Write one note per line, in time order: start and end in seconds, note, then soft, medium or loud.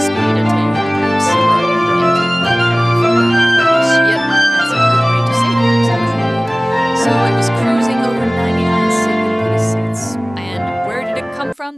0.00 0.16 G1 medium
0.00 0.12 G2 medium
0.00 0.15 G2 medium
0.00 0.15 D4 medium
0.00 1.24 D4 medium
0.00 1.25 F4 medium
0.00 0.16 G4 loud
0.00 1.26 A4 soft
0.00 0.16 G5 medium
0.00 0.16 G5 loud
0.15 0.72 A1 medium
0.15 0.69 A2 medium
0.15 0.72 A2 medium
0.15 1.28 D4 medium
0.15 0.45 A4 loud
0.15 0.24 A5 loud
0.15 0.24 A5 medium
0.44 0.73 F4 medium
0.44 0.52 F5 loud
0.44 0.52 F5 medium
0.73 1.31 G1 medium
0.73 1.30 G2 medium
0.73 1.26 G2 medium
0.73 1.02 G4 loud
0.73 0.82 G5 loud
0.73 0.81 G5 loud
1.02 1.31 A4 loud
1.02 1.30 A5 loud
1.26 2.39 C4 medium
1.26 2.39 F4 medium
1.26 2.40 A4 medium
1.30 1.86 A1 loud
1.30 1.83 A2 medium
1.30 1.87 A2 loud
1.30 2.44 F4 medium
1.30 1.59 C5 loud
1.30 1.59 C6 loud
1.59 2.02 D5 loud
1.59 2.02 D6 loud
1.59 2.01 D6 loud
1.87 2.43 F1 medium
1.87 2.40 F2 medium
1.87 2.44 F2 medium
2.00 2.15 E5 loud
2.00 2.18 E6 loud
2.00 2.16 E6 loud
2.15 2.23 F5 loud
2.15 2.44 F6 loud
2.15 2.45 F6 loud
2.41 3.02 A#1 medium
2.41 2.98 A#2 medium
2.41 3.02 A#2 medium
2.41 3.54 F4 medium
2.41 3.57 F4 loud
2.41 3.55 G4 medium
2.41 2.58 G5 loud
2.41 2.50 G6 loud
2.46 2.52 G6 loud
2.58 2.73 F5 loud
2.58 2.65 F6 loud
2.58 2.74 F6 medium
2.72 3.02 D5 loud
2.72 3.01 D6 loud
2.72 3.04 D6 loud
3.01 3.58 A#2 medium
3.01 3.58 A#3 medium
3.01 3.55 A#3 medium
3.01 3.07 E5 loud
3.01 3.16 E6 loud
3.15 3.21 F5 loud
3.15 3.30 F6 loud
3.15 3.23 F6 loud
3.29 3.37 G5 loud
3.29 3.58 G6 loud
3.29 3.61 G6 loud
3.56 4.15 C2 loud
3.56 4.12 C3 medium
3.56 4.15 C3 loud
3.56 4.68 E4 medium
3.56 4.16 E4 medium
3.56 4.69 G4 medium
3.56 3.72 E5 loud
3.56 3.73 E6 loud
3.56 3.76 E6 loud
3.72 3.78 F5 loud
3.72 3.88 F6 loud
3.72 3.87 F6 loud
3.87 3.95 G5 loud
3.87 3.95 G6 loud
3.87 4.15 G6 loud
4.15 4.72 C2 medium
4.15 4.74 D4 medium
4.15 4.31 A5 loud
4.15 4.22 A5 loud
4.15 4.30 A6 loud
4.30 4.38 G5 loud
4.30 4.61 G6 loud
4.30 4.58 G6 loud
4.59 4.65 F5 loud
4.59 4.73 F6 loud
4.59 4.65 F6 loud
4.70 5.29 A#1 loud
4.70 5.27 A#2 medium
4.70 5.30 A#2 medium
4.70 5.83 C4 medium
4.70 5.30 C4 loud
4.70 5.84 G4 medium
4.70 5.02 E5 loud
4.70 5.01 E6 loud
4.70 5.02 E6 loud
5.01 5.31 D5 loud
5.01 5.30 D6 loud
5.01 5.33 D6 loud
5.30 5.88 A#2 medium
5.30 5.84 A#3 medium
5.30 5.88 A#3 medium
5.30 5.87 C4 medium
5.30 5.59 C5 loud
5.30 5.58 C6 loud
5.30 5.62 C6 loud
5.59 5.87 A#4 loud
5.59 5.87 A#5 loud
5.59 5.88 A#5 loud
5.84 6.98 C4 medium
5.84 6.98 F4 medium
5.84 6.16 F4 loud
5.84 6.17 F5 loud
5.88 6.46 A1 loud
5.88 6.42 A2 medium
5.88 6.46 A2 medium
5.88 6.44 C4 medium
5.88 5.95 F5 loud
6.17 6.45 G4 medium
6.17 6.46 G5 loud
6.17 6.24 G5 medium
6.45 7.03 F1 medium
6.45 6.99 F2 medium
6.45 7.03 F2 medium
6.45 7.02 C4 medium
6.45 6.74 A4 loud
6.45 6.54 A5 loud
6.45 6.77 A5 medium
6.74 7.03 A#4 loud
6.74 7.03 A#5 loud
6.74 7.04 A#5 medium
6.99 7.56 A#3 medium
6.99 7.58 D4 medium
6.99 7.59 F4 medium
7.03 7.62 A#1 medium
7.03 7.57 A#2 medium
7.03 7.62 A#2 medium
7.03 7.62 D4 medium
7.03 7.18 A4 medium
7.03 7.18 A5 loud
7.18 7.46 G4 loud
7.18 7.47 G5 loud
7.18 7.26 G5 medium
7.47 7.61 F4 medium
7.47 7.64 F5 medium
7.47 7.62 F5 loud
7.57 8.15 A#3 medium
7.57 8.15 C4 medium
7.57 8.17 E4 medium
7.61 8.20 C2 medium
7.61 8.16 C3 medium
7.61 8.20 C3 medium
7.61 8.19 A#3 medium
7.61 7.76 E4 medium
7.61 7.67 E5 loud
7.61 7.76 E5 loud
7.76 7.91 A4 medium
7.76 7.91 A5 medium
7.90 8.20 G4 medium
7.90 8.20 G5 medium
7.90 8.22 G5 medium
8.15 8.75 A3 medium
8.15 8.76 C4 medium
8.15 10.51 F4 soft
8.20 8.78 F1 medium
8.20 8.75 F2 medium
8.20 8.78 F2 medium
8.20 10.36 A3 medium
8.20 9.94 F4 loud
8.20 9.94 F5 loud
8.20 9.97 F5 loud
8.79 9.37 G1 medium
8.79 9.35 G2 medium
8.79 9.38 G2 medium
9.38 9.96 A1 medium
9.38 9.93 A2 medium
9.38 9.96 A2 medium
9.97 10.55 G1 medium
9.97 10.52 G2 medium
9.97 10.55 G2 medium
10.51 11.53 A3 soft
10.51 11.53 C4 soft
10.51 11.53 F4 soft
10.56 10.64 F1 soft
10.56 10.82 F2 soft
10.56 10.64 F2 soft
10.56 10.83 F3 soft
10.56 10.83 C4 soft
10.56 10.83 A4 soft
10.56 10.96 F5 medium
10.84 10.93 F1 soft
10.84 11.11 F2 soft
10.84 10.93 F2 soft
10.84 11.14 A3 soft
10.84 11.14 F4 soft
10.84 11.14 C5 soft
11.00 11.14 E5 medium
11.13 11.22 F1 soft
11.13 11.39 F2 soft
11.13 11.23 F2 soft
11.13 11.43 F3 soft
11.13 11.43 C4 soft
11.13 11.43 A4 soft
11.13 11.44 D5 medium
11.42 11.50 F1 soft
11.42 11.53 F2 soft
11.42 11.51 F2 soft
11.42 11.53 A3 soft
11.42 11.53 F4 soft
11.42 11.53 C5 medium
11.42 11.53 C5 soft